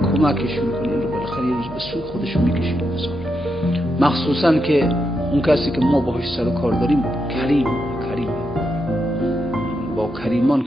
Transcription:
0.00 2.32 G1 medium
0.00 2.32 G2 medium
0.19 0.48 G3 soft
0.39 0.67 A#3 medium
0.57 0.86 A#4 medium
0.73 1.04 D#5 medium
0.92 1.24 A#4 medium
1.12 1.44 A#5 medium
1.32 1.64 D#6 medium
1.51 1.85 A#5 medium
1.72 2.06 D#5 medium
1.92 2.28 A#4 soft
2.13 2.36 G3 soft
2.35 3.59 F1 medium
2.35 3.59 F2 medium
2.58 2.93 F3 soft
2.81 3.15 A#3 soft
3.03 3.36 A#4 soft
3.25 3.56 D5 medium
3.45 3.65 A#4 soft
3.63 4.77 F2 medium
3.84 4.16 C3 soft
4.06 4.37 C4 soft
4.25 4.57 A4 soft
4.45 4.75 C5 medium
4.63 4.81 A4 soft
4.81 6.70 A#1 medium
4.81 5.35 F5 medium
5.16 5.69 F2 soft
5.16 5.69 D5 medium
5.50 6.00 A#3 soft
5.50 6.01 F4 soft
5.81 6.31 F2 soft
5.81 6.31 A#5 medium
6.11 6.61 F4 soft
6.43 6.73 F2 soft
6.43 6.73 D5 soft
6.72 8.50 A#1 medium
6.72 7.20 G5 medium
7.04 7.52 A#2 medium
7.04 7.51 D#5 medium
7.34 7.82 C4 medium
7.34 7.82 G4 medium
7.66 8.13 A#2 medium
7.66 8.13 C6 medium
7.97 8.44 G4 medium
8.28 8.57 A#2 soft
8.28 8.57 D#5 soft
8.56 10.52 A1 medium
8.56 9.06 F5 medium
8.87 9.39 A2 medium
8.87 9.39 C5 medium
9.20 9.74 C4 medium
9.20 9.74 F4 medium
9.53 10.08 A2 soft
9.53 10.08 C6 medium
9.90 10.44 F4 soft
10.24 10.52 A2 soft
10.24 10.52 C5 soft

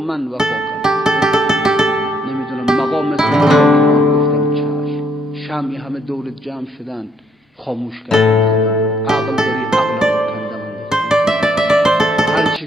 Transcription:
0.00 0.70 D4 soft
0.40 1.05 A4 medium
0.84 1.22 G4 medium
1.06 1.33 A4 medium
1.22 1.65 G4 medium
1.33 1.49 A4 medium
1.49 1.78 A4 medium
1.65 2.68 G4 medium
1.79 3.69 A4 medium
2.68 4.72 G4 medium
3.19 5.45 E4 medium
3.23 3.46 A2 soft
3.27 3.57 C3 soft
3.32 3.53 D3 soft
3.32 3.57 E3 soft
3.40 6.49 G3 soft
3.40 6.31 A3 soft
3.47 6.32 D3 soft
3.47 6.07 C4 soft
3.47 5.93 D4 soft
8.11 10.89 A2 soft
8.11 9.38 A4 medium
9.09 11.13 G4 medium
9.38 11.28 A4 medium
9.72 10.56 C5 medium
10.01 10.56 D5 medium
10.56 10.92 C5 medium
10.92 11.85 C5 medium
11.11 11.42 D5 medium
11.27 11.57 E5 medium
11.43 11.69 D5 medium
11.57 12.56 E5 medium
11.70 12.56 D5 medium
11.85 12.56 C5 medium
12.00 12.18 A4 medium
12.18 12.27 A4 medium
12.27 12.37 A4 soft
12.37 12.45 A4 soft
12.46 12.56 A4 soft

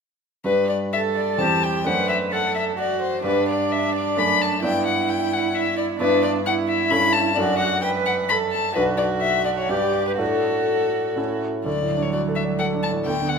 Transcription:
0.44 1.36 G2 soft
0.44 1.37 G3 soft
0.44 1.37 D4 soft
0.44 0.68 B4 medium
0.44 1.37 B4 soft
0.69 0.77 D5 soft
0.93 1.42 A4 soft
0.93 1.01 E5 medium
1.16 1.41 D5 medium
1.38 1.83 E2 soft
1.38 1.84 G3 soft
1.38 1.84 C4 soft
1.38 1.86 G4 soft
1.38 1.84 C5 soft
1.38 1.65 A5 medium
1.63 1.88 G5 medium
1.84 3.21 F#2 soft
1.84 3.21 A3 soft
1.84 3.21 D4 soft
1.84 2.33 B4 soft
1.84 3.22 C5 soft
1.84 2.09 F#5 medium
2.09 2.17 E5 soft
2.32 2.78 A4 soft
2.32 2.55 F#5 medium
2.55 2.63 E5 soft
2.79 3.25 F#4 soft
2.79 3.02 D5 medium
3.03 3.25 C5 medium
3.24 4.14 G2 soft
3.24 4.14 G3 soft
3.24 4.14 D4 soft
3.24 4.61 D4 soft
3.24 4.14 B4 soft
3.24 3.48 B4 medium
3.49 3.74 D5 medium
3.73 3.95 E5 medium
3.96 4.20 D5 medium
4.16 4.61 F#2 soft
4.16 4.61 A3 soft
4.16 4.62 D4 soft
4.16 4.62 D5 soft
4.16 4.43 B5 medium
4.42 4.63 A5 medium
4.63 5.96 G2 soft
4.63 5.96 B3 soft
4.63 5.97 D4 soft
4.63 5.98 E4 soft
4.63 5.97 D5 soft
4.63 4.86 G5 medium
4.87 5.12 F#5 medium
5.10 5.35 G5 medium
5.33 5.57 F#5 medium
5.55 5.77 E5 medium
5.78 5.86 D5 medium
6.00 6.88 G2 soft
6.00 6.89 B3 soft
6.00 6.45 D4 soft
6.00 6.89 E4 soft
6.00 6.23 B4 medium
6.00 6.89 D5 soft
6.24 6.32 D5 medium
6.46 7.36 E4 medium
6.46 6.54 F#5 medium
6.68 6.92 E5 medium
6.91 7.36 G2 soft
6.91 7.36 C#4 soft
6.91 7.36 E4 soft
6.91 7.36 A4 soft
6.91 7.15 B5 medium
7.13 7.37 A5 medium
7.36 8.73 F#2 soft
7.36 8.73 D4 soft
7.36 8.73 F#4 soft
7.36 7.83 F#4 medium
7.36 8.73 A4 soft
7.36 7.59 D5 medium
7.59 7.81 F#5 medium
7.82 8.32 B4 medium
7.82 7.90 G5 medium
8.06 8.14 F#5 medium
8.29 8.77 A4 soft
8.29 8.37 B5 medium
8.52 8.74 A5 medium
8.75 9.67 B1 soft
8.75 9.68 D4 soft
8.75 9.68 F#4 soft
8.75 9.72 F#4 medium
8.75 8.83 B4 medium
8.75 9.68 B4 soft
8.98 9.06 D5 medium
9.21 9.45 E5 medium
9.46 9.51 D5 medium
9.58 9.70 C#5 medium
9.69 10.17 G2 soft
9.69 10.16 D4 soft
9.69 10.18 G4 soft
9.69 10.19 G4 soft
9.69 10.18 B4 soft
9.69 10.06 D5 medium
10.07 10.12 B4 soft
10.17 11.14 A2 soft
10.17 11.14 D4 soft
10.17 11.14 F#4 soft
10.17 11.40 F#4 soft
10.17 11.39 A4 medium
10.17 11.15 A4 soft
11.16 11.64 A2 soft
11.16 11.64 C#4 soft
11.16 11.64 E4 soft
11.16 11.65 A4 soft
11.66 13.02 D2 soft
11.66 13.02 F#3 soft
11.66 12.04 D5 soft
11.82 12.07 A2 soft
11.97 12.22 D4 soft
12.02 12.12 C#5 soft
12.13 12.38 F#4 soft
12.13 12.21 D5 medium
12.28 12.53 A4 soft
12.36 12.44 E5 soft
12.45 12.69 D5 soft
12.59 12.84 A4 soft
12.59 12.67 F#5 medium
12.74 13.00 D4 soft
12.83 12.91 A5 medium
12.91 13.06 A2 soft
13.06 13.39 D2 soft
13.06 13.39 B3 soft
13.06 13.31 G5 medium
13.22 13.39 D3 soft
13.29 13.39 F#5 medium

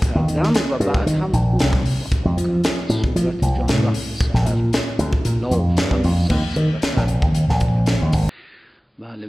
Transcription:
0.02 muted slap bass stroke soft
0.02 kick loud
0.02 closed hi-hat medium
0.15 0.26 D#2 medium
0.28 0.51 D#3 medium
0.28 closed hi-hat medium
0.43 snare soft
0.54 snare loud
0.54 closed hi-hat medium
0.80 0.92 G2 medium
0.80 closed hi-hat medium
0.94 kick medium
1.06 1.18 D#3 medium
1.06 closed hi-hat medium
1.33 1.59 A#1 medium
1.33 closed hi-hat medium
1.59 1.82 C2 medium
1.59 snare loud
1.59 closed hi-hat medium
1.73 kick medium
1.73 snare soft
1.85 open hi-hat medium
2.12 muted slap bass stroke soft
2.12 kick medium
2.12 closed hi-hat medium
2.25 2.36 F2 medium
2.37 2.60 F3 medium
2.37 closed hi-hat medium
2.64 snare loud
2.64 closed hi-hat medium
2.89 3.01 A2 medium
2.89 closed hi-hat medium
3.04 kick medium
3.16 3.28 F3 medium
3.16 closed hi-hat medium
3.42 3.69 C2 medium
3.42 closed hi-hat medium
3.68 3.91 A2 medium
3.68 snare loud
3.68 closed hi-hat medium
3.94 open hi-hat medium
4.20 muted slap bass stroke soft
4.20 kick loud
4.20 closed hi-hat medium
4.34 4.45 A#1 medium
4.34 snare soft
4.46 4.69 A#2 medium
4.46 closed hi-hat medium
4.73 snare loud
4.73 closed hi-hat medium
4.99 5.11 D2 medium
4.99 closed hi-hat medium
5.13 kick medium
5.25 5.37 A#2 medium
5.25 closed hi-hat medium
5.51 5.77 F2 medium
5.51 closed hi-hat medium
5.77 6.01 G2 medium
5.77 snare loud
5.77 closed hi-hat medium
5.91 kick medium
6.04 6.28 F2 medium
6.04 open hi-hat medium
6.30 6.42 D#2 medium
6.30 kick medium
6.30 crash medium
6.56 6.68 D#3 medium
6.56 closed hi-hat medium
6.82 muted slap bass stroke soft
6.82 snare loud
6.82 closed hi-hat medium
6.97 7.23 A#1 medium
6.97 snare soft
7.08 closed hi-hat medium
7.22 7.45 D#2 medium
7.22 kick medium
7.35 closed hi-hat medium
7.49 7.95 A#1 medium
7.49 snare soft
7.60 kick medium
7.60 closed hi-hat medium
7.86 snare medium
7.86 closed hi-hat medium
8.02 8.12 D#2 medium
8.13 8.29 G#1 medium
8.13 kick medium
8.13 open hi-hat medium

